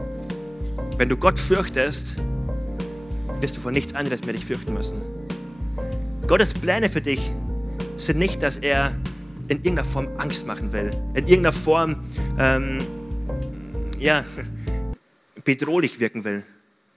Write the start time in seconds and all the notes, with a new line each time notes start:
Already playing: D#3 G3 A#3 D4
0.00 C4 C5
0.14 D#3 G3 A#3
0.19 D4
0.30 A#3 A#4, snare, closed hi-hat
0.60 kick
0.76 A#1 D#3 G3 A#3 C4 C5
0.80 D4
0.92 kick, closed hi-hat
1.23 C2 A#3 A#4, kick
1.55 A#1, snare, closed hi-hat
1.86 B1
2.15 C2 D#3 G3 A#3 A#4, kick, closed hi-hat
2.19 A#3 D4
2.48 C4 C5, kick
2.64 D#3 G3 A#3
2.69 D4
2.78 A#3 A#4, snare, closed hi-hat
3.11 kick, closed hi-hat
3.25 C2 D#3 G3 A#3
3.29 C4 D4 C5
3.42 snare, closed hi-hat
3.74 D#2 A#3 A#4, snare
4.05 snare, closed hi-hat
4.23 snare
4.36 A1, snare
4.54 snare
4.66 A#1 D3 F3 A3 A4, kick, closed hi-hat
4.70 C4
5.00 A#3 A#4
5.14 D3 F3 A#3
5.18 D4
5.30 A#3 A#4, snare, closed hi-hat
5.61 kick
5.76 A1 D3 F3 A3 C4 C5
5.80 C4
5.92 kick, closed hi-hat
6.23 A#1 A#3 A#4, kick
6.55 A1, snare, closed hi-hat
6.86 A1
7.16 A#1 D3 F3 A3 A4, kick, closed hi-hat
7.21 C4
7.48 A#3 A#4, kick
7.65 D3 F3 A#3
7.69 D4
7.78 A#3 A#4, snare, closed hi-hat
8.11 kick
8.26 A#1 D3 F3 A3 C4 C5
8.30 D4
8.42 closed hi-hat
8.72 C2 A#3 A#4, kick
9.05 snare, closed hi-hat
9.36 B1
9.65 C2 D#3 G3 A#3 A#4, kick, closed hi-hat
9.70 D4
9.99 C4 C5
10.14 D#3 G3 A#3
10.19 D4
10.30 A#3 A#4, snare, closed hi-hat
10.61 kick
10.76 A#1 D#3 G3 A#3 C4 C5
10.80 D4
10.92 kick, closed hi-hat
11.23 C2 A#3 A#4, kick
11.55 A#1, snare, closed hi-hat
11.86 B1
12.15 C2 D#3 G3 A#3 A#4, kick, closed hi-hat
12.20 D4
12.48 C4 C5, kick
12.64 D#3 G3 A#3
12.69 D4
12.78 A#3 A#4, snare, closed hi-hat
13.11 kick, closed hi-hat
13.25 C2 D#3 G3 A#3
13.29 C4 D4 C5
13.42 closed hi-hat
13.74 D#2 A#3 A#4, kick
14.05 snare, closed hi-hat
14.36 A1
14.66 A#1 D3 F3 A3 A4, kick, closed hi-hat
14.70 C4